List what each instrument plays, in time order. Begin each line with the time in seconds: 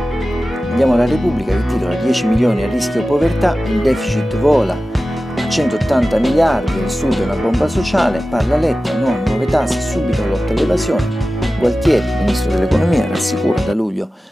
Already playing: upright bass E1, clean electric guitar E2 B2 E3 G#3 B3 G#4, steel-string acoustic guitar E4, lead electric guitar B4
0.00 steel-string acoustic guitar E3 G#3 B3
0.12 lead electric guitar A4
0.20 steel-string acoustic guitar E2 B2 E3 G#3 B3 E4, lead electric guitar G#4
0.41 clean electric guitar E2 B2 G#4, steel-string acoustic guitar E3 G#3 B3 E4, lead electric guitar B4
0.62 upright bass E2, steel-string acoustic guitar E3 G#3 B3 E4
0.85 upright bass E1, steel-string acoustic guitar E3 G#3 B3 E4
1.06 steel-string acoustic guitar E2 B2 E3 G#3 B3 E4
1.27 steel-string acoustic guitar E3 G#3 B3 E4
1.49 upright bass B1, steel-string acoustic guitar B2 E3 B3 E4 F#4
1.70 steel-string acoustic guitar B3 E4 F#4
1.92 steel-string acoustic guitar B2 E3 B3 E4 F#4, lead electric guitar C#5
2.13 clean electric guitar B2 E3, steel-string acoustic guitar B3 E4 F#4, lead electric guitar B4
2.34 upright bass B2, steel-string acoustic guitar E3 B3 E4 F#4, lead electric guitar G#4
2.56 upright bass B1, steel-string acoustic guitar B3 E4 F#4
2.68 lead electric guitar D#5
2.78 steel-string acoustic guitar B2 E3 B3 E4 F#4
2.99 steel-string acoustic guitar B3 E4 F#4, lead electric guitar C#5
3.20 upright bass A1, steel-string acoustic guitar A2 E3 A3 C#4 E4, lead electric guitar B4
3.42 steel-string acoustic guitar A3 C#4 E4
3.56 lead electric guitar A4
3.64 steel-string acoustic guitar A2 E3 A3 C#4 E4, lead electric guitar G#4
3.87 clean electric guitar A2 E3, steel-string acoustic guitar A3 C#4 E4, lead electric guitar B4
4.07 upright bass A2, steel-string acoustic guitar E3 A3 C#4 E4
4.30 upright bass A1, steel-string acoustic guitar A3 C#4 E4
4.51 steel-string acoustic guitar A2 E3 A3 C#4 E4
4.73 steel-string acoustic guitar A3 C#4 E4
4.95 upright bass E1, steel-string acoustic guitar E2 B2 E3 G#3 B3 E4, kick, closed hi-hat
5.16 steel-string acoustic guitar E3 G#3 B3 E4, closed hi-hat
5.37 steel-string acoustic guitar E2 B2 E3 G#3 B3 E4, lead electric guitar E5, snare, closed hi-hat
5.59 clean electric guitar E2 B2, steel-string acoustic guitar E3 G#3 B3 E4, lead electric guitar D#5, closed hi-hat
5.80 upright bass E2, steel-string acoustic guitar E3 G#3 B3, kick, closed hi-hat
5.85 steel-string acoustic guitar E4
5.91 snare
6.02 upright bass E1, steel-string acoustic guitar G#3 B3 E4, lead electric guitar E5, kick, closed hi-hat
6.07 steel-string acoustic guitar E3
6.24 steel-string acoustic guitar E2 B2 E3 G#3 B3 E4, lead electric guitar C#5, snare, closed hi-hat
6.46 steel-string acoustic guitar G#3 B3 E4, lead electric guitar B4, closed hi-hat
6.50 steel-string acoustic guitar E3
6.67 upright bass E1, steel-string acoustic guitar E2 B2 E3 G#3 B3 E4, lead electric guitar B4, kick, closed hi-hat
6.90 steel-string acoustic guitar G#3 B3 E4, closed hi-hat
6.94 steel-string acoustic guitar E3
7.11 steel-string acoustic guitar E2 B2 E3 G#3 B3 E4, snare, closed hi-hat
7.26 lead electric guitar A4
7.32 clean electric guitar E2 B2, steel-string acoustic guitar E3 G#3 B3 E4, closed hi-hat
7.54 upright bass E2, steel-string acoustic guitar E3 G#3 B3 E4, kick, closed hi-hat
7.75 upright bass E1, steel-string acoustic guitar E3 G#3 B3 E4, kick, closed hi-hat
7.96 steel-string acoustic guitar E2 B2 E3 G#3 B3 E4, snare, closed hi-hat
8.19 steel-string acoustic guitar E3 G#3 B3 E4, closed hi-hat
8.40 upright bass B1, steel-string acoustic guitar B2 E3 B3 E4 F#4, kick, closed hi-hat
8.62 steel-string acoustic guitar B3 E4 F#4, closed hi-hat
8.84 steel-string acoustic guitar B2 E3 B3 E4 F#4, lead electric guitar C#5, snare, closed hi-hat
9.06 clean electric guitar B2 E3, steel-string acoustic guitar B3 E4 F#4, lead electric guitar B4, closed hi-hat
9.27 upright bass B2, steel-string acoustic guitar E3 B3 E4 F#4, lead electric guitar G#4, kick, closed hi-hat
9.48 upright bass B1, steel-string acoustic guitar E4 F#4, kick, closed hi-hat
9.53 steel-string acoustic guitar B3
9.60 lead electric guitar D#5
9.70 steel-string acoustic guitar B2 E3 B3 E4 F#4, snare, closed hi-hat
9.92 steel-string acoustic guitar B3 E4 F#4, lead electric guitar C#5, closed hi-hat
10.13 upright bass A1, steel-string acoustic guitar A2 E3 A3 C#4 E4, lead electric guitar B4, kick, closed hi-hat
10.35 steel-string acoustic guitar A3 C#4 E4, closed hi-hat
10.48 lead electric guitar A4
10.57 steel-string acoustic guitar A2 E3 A3 C#4 E4, lead electric guitar F#4, snare, closed hi-hat
10.78 clean electric guitar A2 E3, steel-string acoustic guitar A3 C#4 E4, lead electric guitar E4, closed hi-hat
10.99 upright bass A2, steel-string acoustic guitar E3 A3 C#4 E4, kick, closed hi-hat
11.10 snare
11.20 upright bass G#1, steel-string acoustic guitar A3 C#4 E4, kick, closed hi-hat
11.42 upright bass A1, steel-string acoustic guitar A2 E3 A3 C#4 E4, lead electric guitar E5, snare, closed hi-hat
11.63 upright bass B1, steel-string acoustic guitar C#4 E4, lead electric guitar C#5, closed hi-hat
11.67 steel-string acoustic guitar A3
11.85 upright bass B1, steel-string acoustic guitar B2 F#3 B3 D#4 F#4, lead electric guitar D#5, kick, crash
12.07 steel-string acoustic guitar B3 D#4 F#4, closed hi-hat
12.28 steel-string acoustic guitar F#3 B3 D#4 F#4, lead electric guitar B4, snare, closed hi-hat
12.50 clean electric guitar F#3, steel-string acoustic guitar D#4 F#4, lead electric guitar C#5, closed hi-hat
12.54 steel-string acoustic guitar B3
12.71 upright bass F#2, steel-string acoustic guitar B2 F#3 B3 D#4 F#4, lead electric guitar B4, kick, closed hi-hat
12.93 upright bass F#2, steel-string acoustic guitar B3 D#4 F#4, kick, closed hi-hat
13.14 steel-string acoustic guitar F#3 B3 D#4 F#4, lead electric guitar B4, snare, closed hi-hat
13.36 steel-string acoustic guitar B3 D#4 F#4, closed hi-hat
13.56 steel-string acoustic guitar E2 B2 E3 G#3 B3 E4, upright bass E2, lead electric guitar C#5, kick, closed hi-hat